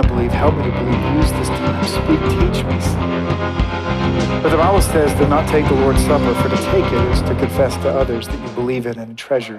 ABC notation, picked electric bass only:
X:1
M:4/4
L:1/16
Q:1/4=102
K:none
V:1 name="Picked electric bass" clef=bass
C,,,3 G,,, C,,8 z C,,,2 C,,, | F,,,2 z _B,,, F,,2 z4 C,,4 _D,,, z | C,,,3 G,,, C,,8 z C,,,2 E,,, | F,,,2 z _B,,, F,,2 z4 C,,4 F,,, z |]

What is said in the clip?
to believe. Help me to believe. Use this time. Speak, teach me. But the Bible says to not take the Lord's Supper, for to take it is to confess to others that you believe it and treasure